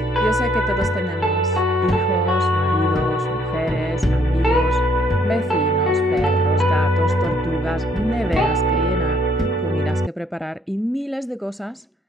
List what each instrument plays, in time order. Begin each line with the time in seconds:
Already playing: upright bass B1, tonewheel organ D4 F#4 A4 B4
0.16 clean electric guitar B4
0.81 upright bass F#2
1.22 clean electric guitar A4
1.56 clean electric guitar F#4
1.89 upright bass F#2
1.93 clean electric guitar A4
2.28 clean electric guitar F#4
2.96 upright bass B1
3.68 upright bass B1
4.02 upright bass B1, tonewheel organ B3 D4 F#4 A4
4.45 clean electric guitar B4
5.10 upright bass F#2
5.50 clean electric guitar A4
5.86 clean electric guitar F#4
6.17 upright bass F#2
6.24 clean electric guitar A4
6.60 clean electric guitar B4
7.24 upright bass B1
7.96 upright bass B1
8.29 upright bass B1, tonewheel organ B3 D4 F#4 A4
8.36 clean electric guitar A4
9.39 upright bass F#2
9.71 clean electric guitar F#4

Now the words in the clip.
Yo sé que todos tenemos hijos, maridos, mujeres, amigos, vecinos, perros, gatos, tortugas, neveras que llenar, comidas que preparar y miles de cosas